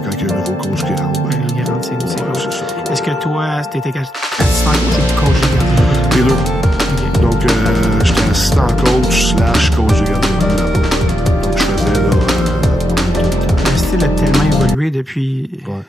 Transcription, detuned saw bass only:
0, 0, Header, 1, 2, 480
1, 0, Start_track
1, 0, Tempo, 342857
1, 407, Time_signature, 4, 2, 24, 8
1, 20649, End_track
2, 0, Start_track
2, 0, Title_t, "Detuned saw bass"
2, 0, Program_c, 0, 39
2, 0, Note_on_c, 0, 34, 100
2, 994, Note_off_c, 0, 34, 0
2, 1015, Note_on_c, 0, 34, 82
2, 1116, Note_off_c, 0, 34, 0
2, 1127, Note_on_c, 0, 29, 78
2, 2309, Note_off_c, 0, 29, 0
2, 2325, Note_on_c, 0, 31, 97
2, 3268, Note_off_c, 0, 31, 0
2, 3287, Note_on_c, 0, 31, 103
2, 4247, Note_off_c, 0, 31, 0
2, 6168, Note_on_c, 0, 34, 105
2, 7110, Note_off_c, 0, 34, 0
2, 7124, Note_on_c, 0, 34, 102
2, 8673, Note_off_c, 0, 34, 0
2, 8694, Note_on_c, 0, 34, 82
2, 8795, Note_off_c, 0, 34, 0
2, 8808, Note_on_c, 0, 29, 82
2, 9989, Note_off_c, 0, 29, 0
2, 10008, Note_on_c, 0, 31, 100
2, 10950, Note_off_c, 0, 31, 0
2, 10968, Note_on_c, 0, 31, 101
2, 12515, Note_off_c, 0, 31, 0
2, 12537, Note_on_c, 0, 31, 87
2, 12637, Note_off_c, 0, 31, 0
2, 12647, Note_on_c, 0, 29, 84
2, 13359, Note_off_c, 0, 29, 0
2, 13368, Note_on_c, 0, 38, 89
2, 13829, Note_off_c, 0, 38, 0
2, 13849, Note_on_c, 0, 27, 99
2, 14790, Note_off_c, 0, 27, 0
2, 14806, Note_on_c, 0, 27, 105
2, 16354, Note_off_c, 0, 27, 0
2, 16377, Note_on_c, 0, 27, 83
2, 16476, Note_off_c, 0, 27, 0
2, 16487, Note_on_c, 0, 34, 81
2, 17669, Note_off_c, 0, 34, 0
2, 17689, Note_on_c, 0, 29, 101
2, 18630, Note_off_c, 0, 29, 0
2, 18648, Note_on_c, 0, 29, 100
2, 20195, Note_off_c, 0, 29, 0
2, 20216, Note_on_c, 0, 29, 80
2, 20316, Note_off_c, 0, 29, 0
2, 20328, Note_on_c, 0, 27, 83
2, 20649, Note_off_c, 0, 27, 0
2, 20649, End_track
0, 0, End_of_file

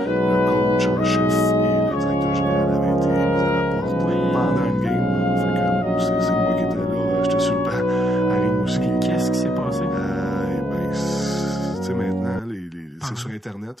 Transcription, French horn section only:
0, 0, Header, 1, 2, 480
1, 0, Start_track
1, 0, Key_signature, 6, "major"
1, 0, Tempo, 931677
1, 30, Time_signature, 4, 2, 24, 8
1, 1471, Tempo, 964630
1, 1951, Tempo, 1038062
1, 2431, Tempo, 947867
1, 4351, Tempo, 1005025
1, 5311, Tempo, 1102941
1, 6065, End_track
2, 0, Start_track
2, 0, Title_t, "French horn section"
2, 0, Program_c, 0, 60
2, 31, Note_on_c, 0, 63, 58
2, 495, Note_off_c, 0, 63, 0
2, 502, Note_on_c, 0, 63, 58
2, 973, Note_off_c, 0, 63, 0
2, 984, Note_on_c, 0, 61, 52
2, 1945, Note_off_c, 0, 61, 0
2, 1951, Note_on_c, 0, 61, 51
2, 2352, Note_off_c, 0, 61, 0
2, 2431, Note_on_c, 0, 61, 58
2, 2909, Note_off_c, 0, 61, 0
2, 2925, Note_on_c, 0, 61, 42
2, 3382, Note_off_c, 0, 61, 0
2, 3388, Note_on_c, 0, 61, 53
2, 3862, Note_off_c, 0, 61, 0
2, 3870, Note_on_c, 0, 63, 47
2, 4328, Note_off_c, 0, 63, 0
2, 4345, Note_on_c, 0, 63, 45
2, 4808, Note_off_c, 0, 63, 0
2, 4813, Note_on_c, 0, 61, 36
2, 5302, Note_off_c, 0, 61, 0
2, 5308, Note_on_c, 0, 61, 40
2, 5774, Note_off_c, 0, 61, 0
2, 5784, Note_on_c, 0, 61, 35
2, 6065, Note_off_c, 0, 61, 0
2, 6065, End_track
0, 0, End_of_file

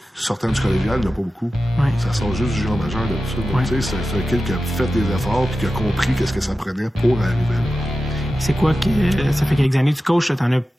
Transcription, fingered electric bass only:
0, 0, Header, 1, 2, 480
1, 0, Start_track
1, 0, Tempo, 677201
1, 339, Time_signature, 4, 2, 24, 8
1, 6843, End_track
2, 0, Start_track
2, 0, Title_t, "Fingered electric bass"
2, 0, Program_c, 0, 33
2, 340, Note_on_c, 0, 24, 93
2, 599, Note_off_c, 0, 24, 0
2, 612, Note_on_c, 0, 24, 70
2, 801, Note_off_c, 0, 24, 0
2, 1096, Note_on_c, 0, 34, 96
2, 1548, Note_off_c, 0, 34, 0
2, 1574, Note_on_c, 0, 26, 86
2, 2027, Note_off_c, 0, 26, 0
2, 2057, Note_on_c, 0, 24, 89
2, 2709, Note_off_c, 0, 24, 0
2, 2737, Note_on_c, 0, 26, 92
2, 3189, Note_off_c, 0, 26, 0
2, 3218, Note_on_c, 0, 29, 94
2, 3670, Note_off_c, 0, 29, 0
2, 3699, Note_on_c, 0, 24, 88
2, 4150, Note_off_c, 0, 24, 0
2, 4176, Note_on_c, 0, 24, 105
2, 4437, Note_off_c, 0, 24, 0
2, 4455, Note_on_c, 0, 24, 82
2, 4643, Note_off_c, 0, 24, 0
2, 4938, Note_on_c, 0, 34, 101
2, 5391, Note_off_c, 0, 34, 0
2, 5419, Note_on_c, 0, 26, 89
2, 5871, Note_off_c, 0, 26, 0
2, 5902, Note_on_c, 0, 24, 91
2, 6554, Note_off_c, 0, 24, 0
2, 6577, Note_on_c, 0, 26, 86
2, 6839, Note_off_c, 0, 26, 0
2, 6843, End_track
0, 0, End_of_file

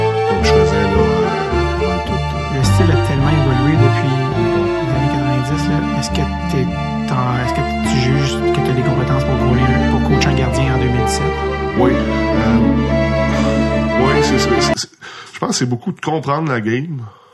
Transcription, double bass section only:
0, 0, Header, 1, 2, 480
1, 0, Start_track
1, 0, Key_signature, -1, "minor"
1, 0, Tempo, 561272
1, 347, Time_signature, 4, 2, 24, 8
1, 3710, Tempo, 584795
1, 6590, Tempo, 559180
1, 12504, End_track
2, 0, Start_track
2, 0, Title_t, "Double bass section"
2, 0, Program_c, 0, 48
2, 0, Note_on_c, 0, 33, 69
2, 270, Note_off_c, 0, 33, 0
2, 347, Note_on_c, 0, 38, 72
2, 745, Note_off_c, 0, 38, 0
2, 822, Note_on_c, 0, 38, 78
2, 1220, Note_off_c, 0, 38, 0
2, 1299, Note_on_c, 0, 38, 65
2, 1699, Note_off_c, 0, 38, 0
2, 1773, Note_on_c, 0, 38, 64
2, 2177, Note_off_c, 0, 38, 0
2, 2258, Note_on_c, 0, 31, 70
2, 2662, Note_off_c, 0, 31, 0
2, 2737, Note_on_c, 0, 31, 68
2, 3144, Note_off_c, 0, 31, 0
2, 3219, Note_on_c, 0, 33, 61
2, 3629, Note_off_c, 0, 33, 0
2, 3703, Note_on_c, 0, 33, 60
2, 4106, Note_off_c, 0, 33, 0
2, 4183, Note_on_c, 0, 38, 58
2, 4592, Note_off_c, 0, 38, 0
2, 4665, Note_on_c, 0, 38, 63
2, 5075, Note_off_c, 0, 38, 0
2, 5152, Note_on_c, 0, 38, 55
2, 5559, Note_off_c, 0, 38, 0
2, 5635, Note_on_c, 0, 38, 53
2, 6041, Note_off_c, 0, 38, 0
2, 6115, Note_on_c, 0, 38, 48
2, 9923, Note_off_c, 0, 38, 0
2, 9957, Note_on_c, 0, 37, 62
2, 11840, Note_off_c, 0, 37, 0
2, 11878, Note_on_c, 0, 38, 62
2, 12504, Note_off_c, 0, 38, 0
2, 12504, End_track
0, 0, End_of_file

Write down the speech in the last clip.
Donc, je faisais, là, euh, pas mal tout. euh, Le style a tellement évolué depuis Ouais. les années 90. là. Est-ce que t'es t'en- est-ce que tu juges que tu as les compétences pour, goaler pour coacher un gardien en 2017? Oui. Oui, je pense que c'est beaucoup de comprendre la game,